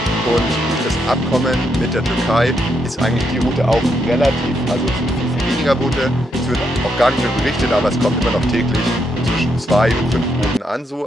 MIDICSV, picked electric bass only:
0, 0, Header, 1, 2, 480
1, 0, Start_track
1, 0, Tempo, 418994
1, 1028, Time_signature, 4, 2, 24, 8
1, 12109, End_track
2, 0, Start_track
2, 0, Title_t, "Picked electric bass"
2, 0, Program_c, 0, 34
2, 69, Note_on_c, 0, 33, 106
2, 217, Note_off_c, 0, 33, 0
2, 305, Note_on_c, 0, 33, 78
2, 454, Note_off_c, 0, 33, 0
2, 541, Note_on_c, 0, 39, 98
2, 839, Note_off_c, 0, 39, 0
2, 1032, Note_on_c, 0, 28, 94
2, 1253, Note_off_c, 0, 28, 0
2, 1272, Note_on_c, 0, 28, 74
2, 1381, Note_off_c, 0, 28, 0
2, 1395, Note_on_c, 0, 28, 75
2, 1503, Note_off_c, 0, 28, 0
2, 1511, Note_on_c, 0, 28, 78
2, 1621, Note_off_c, 0, 28, 0
2, 1639, Note_on_c, 0, 28, 79
2, 1745, Note_off_c, 0, 28, 0
2, 1760, Note_on_c, 0, 35, 91
2, 1866, Note_off_c, 0, 35, 0
2, 1879, Note_on_c, 0, 28, 82
2, 1985, Note_off_c, 0, 28, 0
2, 1995, Note_on_c, 0, 28, 88
2, 2103, Note_off_c, 0, 28, 0
2, 2115, Note_on_c, 0, 28, 76
2, 2335, Note_off_c, 0, 28, 0
2, 2354, Note_on_c, 0, 34, 96
2, 2575, Note_off_c, 0, 34, 0
2, 2581, Note_on_c, 0, 28, 90
2, 2808, Note_off_c, 0, 28, 0
2, 2815, Note_on_c, 0, 28, 81
2, 2933, Note_off_c, 0, 28, 0
2, 2948, Note_on_c, 0, 33, 96
2, 3060, Note_off_c, 0, 33, 0
2, 3065, Note_on_c, 0, 28, 85
2, 3290, Note_off_c, 0, 28, 0
2, 3412, Note_on_c, 0, 28, 80
2, 3643, Note_off_c, 0, 28, 0
2, 3673, Note_on_c, 0, 28, 98
2, 3760, Note_off_c, 0, 28, 0
2, 3767, Note_on_c, 0, 28, 81
2, 3889, Note_off_c, 0, 28, 0
2, 3912, Note_on_c, 0, 28, 87
2, 3993, Note_off_c, 0, 28, 0
2, 4000, Note_on_c, 0, 28, 80
2, 4237, Note_off_c, 0, 28, 0
2, 4260, Note_on_c, 0, 31, 102
2, 4353, Note_off_c, 0, 31, 0
2, 4360, Note_on_c, 0, 28, 83
2, 4475, Note_off_c, 0, 28, 0
2, 4482, Note_on_c, 0, 28, 91
2, 4582, Note_off_c, 0, 28, 0
2, 4589, Note_on_c, 0, 28, 81
2, 4702, Note_off_c, 0, 28, 0
2, 4709, Note_on_c, 0, 28, 84
2, 4839, Note_off_c, 0, 28, 0
2, 4864, Note_on_c, 0, 28, 92
2, 5060, Note_off_c, 0, 28, 0
2, 5067, Note_on_c, 0, 28, 84
2, 5187, Note_off_c, 0, 28, 0
2, 5194, Note_on_c, 0, 28, 78
2, 5304, Note_off_c, 0, 28, 0
2, 5311, Note_on_c, 0, 28, 78
2, 5423, Note_off_c, 0, 28, 0
2, 5430, Note_on_c, 0, 28, 82
2, 5559, Note_off_c, 0, 28, 0
2, 5582, Note_on_c, 0, 35, 100
2, 5672, Note_off_c, 0, 35, 0
2, 5678, Note_on_c, 0, 28, 75
2, 5804, Note_off_c, 0, 28, 0
2, 5825, Note_on_c, 0, 28, 84
2, 5931, Note_off_c, 0, 28, 0
2, 5938, Note_on_c, 0, 28, 69
2, 6166, Note_off_c, 0, 28, 0
2, 6191, Note_on_c, 0, 34, 103
2, 6407, Note_off_c, 0, 34, 0
2, 6414, Note_on_c, 0, 28, 87
2, 6636, Note_off_c, 0, 28, 0
2, 6643, Note_on_c, 0, 28, 75
2, 6766, Note_off_c, 0, 28, 0
2, 6781, Note_on_c, 0, 33, 90
2, 6896, Note_off_c, 0, 33, 0
2, 6902, Note_on_c, 0, 28, 79
2, 7127, Note_off_c, 0, 28, 0
2, 7260, Note_on_c, 0, 28, 79
2, 7486, Note_off_c, 0, 28, 0
2, 7500, Note_on_c, 0, 29, 94
2, 7726, Note_off_c, 0, 29, 0
2, 7744, Note_on_c, 0, 28, 97
2, 7842, Note_off_c, 0, 28, 0
2, 7849, Note_on_c, 0, 35, 96
2, 8191, Note_off_c, 0, 35, 0
2, 8216, Note_on_c, 0, 36, 96
2, 8443, Note_off_c, 0, 36, 0
2, 8452, Note_on_c, 0, 28, 95
2, 8681, Note_off_c, 0, 28, 0
2, 8703, Note_on_c, 0, 28, 93
2, 8918, Note_off_c, 0, 28, 0
2, 8924, Note_on_c, 0, 28, 81
2, 9039, Note_off_c, 0, 28, 0
2, 9046, Note_on_c, 0, 28, 71
2, 9159, Note_off_c, 0, 28, 0
2, 9166, Note_on_c, 0, 28, 73
2, 9286, Note_off_c, 0, 28, 0
2, 9291, Note_on_c, 0, 28, 76
2, 9405, Note_off_c, 0, 28, 0
2, 9412, Note_on_c, 0, 35, 98
2, 9529, Note_off_c, 0, 35, 0
2, 9544, Note_on_c, 0, 28, 88
2, 9648, Note_off_c, 0, 28, 0
2, 9655, Note_on_c, 0, 28, 85
2, 9771, Note_off_c, 0, 28, 0
2, 9790, Note_on_c, 0, 28, 69
2, 10010, Note_off_c, 0, 28, 0
2, 10021, Note_on_c, 0, 34, 106
2, 10246, Note_off_c, 0, 34, 0
2, 10272, Note_on_c, 0, 28, 89
2, 10491, Note_off_c, 0, 28, 0
2, 10502, Note_on_c, 0, 28, 82
2, 10615, Note_off_c, 0, 28, 0
2, 10626, Note_on_c, 0, 33, 95
2, 10730, Note_off_c, 0, 33, 0
2, 10737, Note_on_c, 0, 28, 84
2, 10963, Note_off_c, 0, 28, 0
2, 11105, Note_on_c, 0, 28, 77
2, 11328, Note_off_c, 0, 28, 0
2, 11350, Note_on_c, 0, 28, 94
2, 11453, Note_off_c, 0, 28, 0
2, 11460, Note_on_c, 0, 28, 82
2, 11573, Note_off_c, 0, 28, 0
2, 11590, Note_on_c, 0, 28, 87
2, 11699, Note_off_c, 0, 28, 0
2, 11716, Note_on_c, 0, 28, 74
2, 11934, Note_off_c, 0, 28, 0
2, 11950, Note_on_c, 0, 31, 109
2, 12059, Note_off_c, 0, 31, 0
2, 12066, Note_on_c, 0, 28, 82
2, 12109, Note_off_c, 0, 28, 0
2, 12109, End_track
0, 0, End_of_file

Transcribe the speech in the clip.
Und durch das Abkommen mit der Türkei ist eigentlich die Route auch relativ, also es sind viel, viel weniger Boote. Es wird auch gar nicht mehr berichtet, aber es kommen immer noch täglich zwischen zwei und fünf Booten an, so.